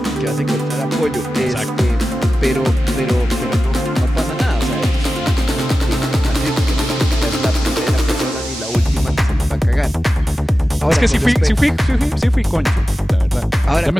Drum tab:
CC |----------------|----------------|----------------|----------------|
HH |xxoxxxoxxxoxxxox|xxoxxxoxxxoxoxox|xxoxxxoxxxoxxxox|xxoxxxoxxxoxoxox|
CP |----------------|----------------|----------------|----------------|
SD |o---o---o---o---|o-o-o-o-o-o-o-o-|o-o-o-o-o-o-o-o-|oooooooooooooooo|
BD |----------------|o---o---o---o---|o---o---o---o---|o---o---o---o---|

CC |----------------|x---------------|----------------|----------------|
HH |xxoxxxoxxxox----|xxoxxxoxxxoxoxox|xxoxxxoxxxoxxxox|xxoxxxoxxxoxoxox|
CP |----------------|----x-------x---|----x-------x---|----x-------x---|
SD |oooooooooooo----|----------------|----------------|----------------|
BD |o---o---o-------|o---o---o---o---|o---o---o---o---|o---o---o---o---|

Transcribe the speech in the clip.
que vas a encontrar apoyo. Exacto. Este, pero, pero, pero no, no pasa nada. O sea, esto es como esto es una crítica. Yo no creo que seas la primera persona ni la última que se les va a cagar. Ahora, es que sí fui, sí, fui, sí, fui, sí fui concho, la verdad. Ahora, ya me